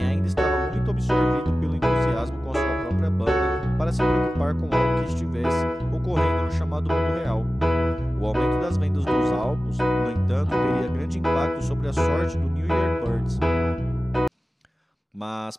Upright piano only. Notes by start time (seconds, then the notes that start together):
0.37 F#4 A4 C#5
1.09 D#4 F#4 B4
1.82 E4 G#4 B4
2.54 E4 G#4 C#5
3.27 F#4 A4 C#5
3.99 D#4 F#4 B4
4.72 E4 G#4 B4
5.44 E4 G#4 B4
6.16 E4 G#4 B4
6.89 E4 G#4 B4
7.61 E4 G#4 B4
8.34 D#4 F#4 B4
9.07 D#4 F#4 B4
9.79 D#4 F#4 B4
10.51 D#4 F#4 B4
11.24 E4 G#4 B4
11.97 E4 G#4 B4
12.69 E4 G#4 B4
13.41 E4 G#4 B4
14.14 D#4 F#4 B4